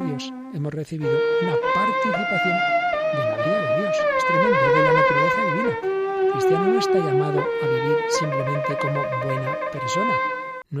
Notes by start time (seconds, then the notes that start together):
Already playing: C4
1.03 A#4
1.63 C5
2.14 F5
2.93 D#5
3.38 D#5
3.99 C5
5.64 A#4
5.82 G4
7.38 C5
7.45 A#4
8.15 C5
8.24 D#5
8.32 C5
8.40 D#5
8.47 C5
8.55 D#5
8.64 C5
8.71 D#5
8.79 C5
8.87 D#5
8.95 C5
9.04 D#5
9.12 C5
9.21 D#5
9.30 C5
9.37 D#5
9.47 C5
9.53 D#5
9.61 C5
9.67 D#5
9.77 C5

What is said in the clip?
Dios, hemos recibido una participación de la vida de Dios. Es tremendo, de la naturaleza divina. El cristiano no está llamado a vivir simplemente como buena persona, no